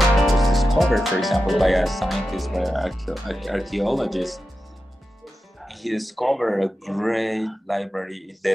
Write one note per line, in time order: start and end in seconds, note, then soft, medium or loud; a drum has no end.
0.00 0.22 G1 medium
0.00 1.21 G3 medium
0.00 0.80 A#3 medium
0.00 1.70 C4 medium
0.00 clap medium
0.00 shaker soft
0.17 1.85 D4 medium
0.17 shaker soft
0.28 0.75 F1 medium
0.28 shaker medium
0.44 shaker soft
0.55 shaker soft
0.70 shaker soft
0.80 1.92 A#3 medium
0.80 kick medium
0.80 shaker medium
0.97 shaker soft
1.07 clap medium
1.07 shaker soft
1.22 1.47 G3 medium
1.22 shaker soft
1.33 kick medium
1.33 shaker medium
1.49 1.58 G3 medium
1.49 shaker soft
1.59 1.93 F1 medium
1.59 3.32 G3 medium
1.59 kick loud
1.59 shaker soft
1.76 shaker soft
1.86 2.12 A3 medium
1.86 shaker medium
2.01 2.33 F1 medium
2.01 3.81 C4 medium
2.01 kick medium
2.01 shaker soft
2.12 2.90 A3 loud
2.12 clap medium
2.12 shaker soft
2.27 3.95 D4 medium
2.27 shaker soft
2.38 2.85 C2 medium
2.38 shaker medium
2.54 shaker soft
2.65 shaker soft
2.81 shaker soft
2.91 3.64 A1 medium
2.91 3.96 A3 medium
2.91 kick medium
2.91 shaker medium
3.07 shaker soft
3.17 clap medium
3.17 shaker soft
3.33 3.58 G3 medium
3.33 shaker soft
3.44 shaker medium
3.59 3.69 G3 medium
3.59 shaker soft
3.70 4.04 F1 medium
3.70 5.42 G3 medium
3.70 kick loud
3.70 shaker soft
3.86 shaker soft
3.96 4.22 A3 medium
3.96 shaker medium
4.12 4.43 F1 medium
4.12 5.92 C4 medium
4.12 shaker soft
4.23 5.01 A3 medium
4.23 clap medium
4.23 shaker soft
4.38 6.06 D4 medium
4.38 shaker soft
4.49 4.96 C2 medium
4.49 kick medium
4.49 shaker medium
4.65 shaker soft
4.76 shaker soft
4.92 shaker soft
5.02 7.01 A3 medium
5.02 kick loud
5.02 shaker medium
5.18 shaker soft
5.28 clap medium
5.28 shaker soft
5.43 5.68 G3 medium
5.43 shaker soft
5.54 5.65 C2 medium
5.54 kick medium
5.54 shaker medium
5.70 5.77 F2 medium
5.70 5.85 G3 medium
5.70 shaker soft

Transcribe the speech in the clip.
was discovered, for example, by a scientist, by an archaeologist. He discovered a great library in the